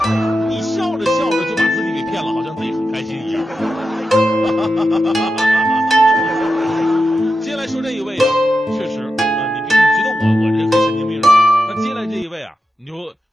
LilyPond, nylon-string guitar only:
\new Staff \with { instrumentName = "Nylon-string guitar" } { \time 2/4 \key a \minor \tempo 4 = 59 a,8 <a c' e'>8 e,8 <a c' e'>8 | e,8 <a c' e'>8 e,8 <a c' e'>8 | a,8 e8 a8 c'8 | e,8 e8 a8 c'8 |
d8 a8 f'8 a8 | a,8 a8 f'8 a8 | }